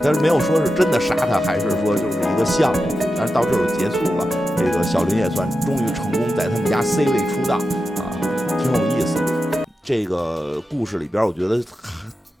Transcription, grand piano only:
0.00 0.41 B4 medium
0.39 0.78 C#5 medium
0.80 1.15 B4 medium
1.18 2.18 D#5 loud
2.48 2.75 B4 loud
2.74 2.80 C#5 medium
3.00 3.43 D#5 loud
3.42 3.51 B4 medium
3.52 3.91 B4 medium
3.94 4.28 A4 loud
4.31 4.58 C#5 medium
4.57 5.06 B4 medium
6.13 6.67 A4 medium
6.65 7.05 G#4 loud
7.07 7.42 G#4 loud
7.44 7.92 G#4 medium
8.22 8.76 B4 medium
8.74 9.13 C#5 medium
9.15 9.50 B4 medium
9.52 9.64 D#5 medium

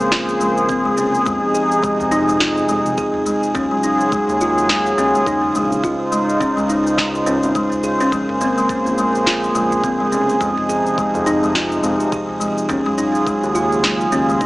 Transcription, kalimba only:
0.00 0.11 G#3 medium
0.11 0.39 F4 medium
0.40 0.50 G#3 medium
0.69 0.84 C4 loud
0.85 0.92 G#3 medium
0.97 1.07 C#4 medium
1.26 1.53 G#3 medium
1.54 1.82 G#4 medium
1.83 1.93 G#3 medium
2.11 2.27 D#4 loud
2.28 2.35 G#3 medium
2.40 2.50 F4 medium
2.69 2.96 G#3 medium
2.98 3.25 G#4 medium
3.26 3.36 G#3 medium
3.55 3.70 C#4 medium
3.71 3.78 G#3 medium
3.84 3.93 D#4 medium
4.12 4.39 G#3 medium
4.41 4.68 F4 medium
4.69 4.79 G#3 medium
4.98 5.13 C#4 medium
5.15 5.22 G#3 medium
5.27 5.36 D#4 medium
5.55 5.82 G#3 medium
5.83 6.11 F4 medium
6.12 6.22 G#3 medium
6.40 6.56 C#4 medium
6.57 6.64 G#3 medium
6.69 6.79 D#4 medium
6.97 7.13 G#3 medium
7.26 7.41 C#4 loud
7.55 7.71 G#3 medium
7.84 7.99 G#4 medium
8.00 8.12 C#4 medium
8.12 8.22 G#3 medium
8.41 8.56 C4 medium
8.58 8.64 G#3 medium
8.69 8.79 C#4 medium
8.98 9.25 G#3 medium
9.26 9.54 F4 medium
9.55 9.65 G#3 medium
9.84 9.99 C4 medium
10.00 10.07 G#3 medium
10.12 10.22 C#4 medium
10.40 10.68 G#3 medium
10.69 10.97 G#4 medium
10.98 11.07 G#3 medium
11.26 11.41 D#4 loud
11.43 11.50 G#3 medium
11.55 11.65 F4 medium
11.83 12.11 G#3 medium
12.12 12.39 G#4 medium
12.40 12.50 G#3 medium
12.69 12.84 C#4 medium
12.86 12.93 G#3 medium
12.98 13.07 D#4 medium
13.26 13.54 G#3 medium
13.55 13.82 F4 medium
13.83 13.93 G#3 medium
14.12 14.27 C#4 loud
14.29 14.36 G#3 medium
14.41 14.45 D#4 medium

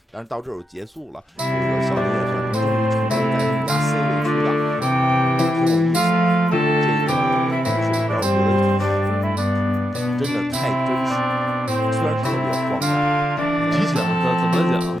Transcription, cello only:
1.39 1.98 C3 medium
1.96 2.55 B2 medium
2.53 3.12 A2 medium
3.10 3.67 C3 medium
3.68 4.79 D3 medium
4.82 5.40 C3 medium
5.39 5.96 E3 medium
5.95 6.54 F3 medium
6.52 7.10 D3 medium
7.09 7.68 C3 medium
7.66 8.22 A2 medium
8.23 9.35 G2 medium
9.37 9.94 G2 medium
9.95 10.32 B2 medium
10.53 11.12 C3 medium
11.11 11.69 B2 medium
11.67 12.26 A2 medium
12.24 12.81 C3 medium
12.81 13.39 D3 medium
13.38 13.97 E3 medium
13.95 14.98 F3 medium

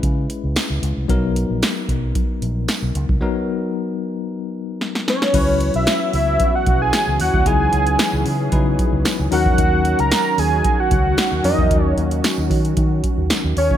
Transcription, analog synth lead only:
5.09 5.72 C#5 medium
5.76 6.11 E5 medium
6.15 6.57 E5 loud
6.55 6.81 F#5 medium
6.82 7.18 G#5 loud
7.21 7.48 F#5 loud
7.47 8.53 G#5 loud
9.33 10.01 F#5 loud
10.00 10.41 A#5 loud
10.39 10.81 G#5 loud
10.80 11.44 F#5 medium
11.45 11.94 D#5 medium
13.58 13.77 C#5 loud

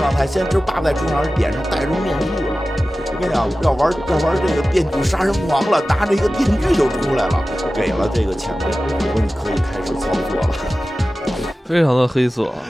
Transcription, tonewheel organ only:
0.11 0.19 C#4 medium
0.11 0.19 D#4 medium
0.11 0.19 F#4 medium
0.11 0.19 A#4 medium
0.39 0.51 C#4 medium
0.39 0.51 D#4 medium
0.39 0.51 F#4 medium
0.39 0.51 A#4 loud
0.96 1.62 C#4 medium
0.96 1.62 D#4 medium
0.96 1.62 F#4 medium
0.96 1.62 A#4 medium
1.64 3.19 C#4 medium
1.64 3.18 D#4 medium
1.64 3.18 F#4 medium
1.64 3.19 A#4 medium
3.22 3.30 C#4 medium
3.22 3.30 D#4 medium
3.22 3.30 F#4 medium
3.22 3.30 A#4 loud
4.07 4.60 C#4 loud
4.07 4.60 D#4 medium
4.07 4.60 F#4 medium
4.07 4.60 A#4 loud
4.64 4.72 C#4 medium
4.64 4.72 D#4 medium
4.64 4.72 F#4 medium
4.64 4.72 A#4 medium
4.92 5.04 C#4 medium
4.92 5.04 D#4 medium
4.92 5.04 F#4 medium
4.92 5.04 A#4 loud
5.49 6.15 C#4 medium
5.49 6.15 D#4 medium
5.49 6.15 F#4 medium
5.49 6.15 A#4 medium
6.17 7.71 C#4 medium
6.17 7.71 D#4 medium
6.17 7.71 F#4 medium
6.17 7.71 A#4 medium
7.75 7.83 C#4 medium
7.75 7.83 D#4 medium
7.75 7.83 F#4 medium
7.75 7.83 A#4 loud
8.60 9.13 C#4 medium
8.60 9.13 D#4 medium
8.60 9.13 F#4 medium
8.60 9.13 A#4 loud
9.17 9.24 C#4 medium
9.17 9.24 D#4 medium
9.17 9.24 F#4 medium
9.17 9.24 A#4 medium
9.45 9.57 C#4 medium
9.45 9.57 D#4 medium
9.45 9.57 F#4 medium
9.45 9.57 A#4 loud
10.02 10.68 C#4 medium
10.02 10.67 D#4 medium
10.02 10.67 F#4 medium
10.02 10.67 A#4 medium
10.70 11.12 C#4 medium
10.70 11.12 D#4 medium
10.70 11.12 F#4 medium
10.70 11.12 A#4 medium
11.15 11.27 C#4 medium
11.15 11.27 D#4 medium
11.15 11.27 F#4 medium
11.15 11.27 C#5 loud
11.43 11.53 C#4 medium
11.43 11.53 D#4 medium
11.43 11.53 F#4 medium
11.43 11.53 A#4 medium

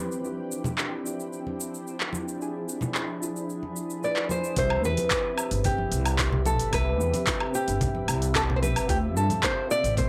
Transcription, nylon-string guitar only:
4.04 4.29 D5 medium
4.31 4.55 C5 medium
4.59 4.83 C5 medium
4.85 5.68 B4 loud
5.65 6.46 G4 medium
6.46 6.74 A4 medium
6.74 7.57 B4 loud
7.55 8.31 G4 medium
8.36 8.41 A4 loud
8.56 8.62 C5 medium
8.62 8.87 B4 medium
8.90 8.97 G4 loud
9.17 9.41 A4 loud
9.44 9.69 C5 loud
9.71 9.98 D5 loud
9.98 10.08 C5 loud

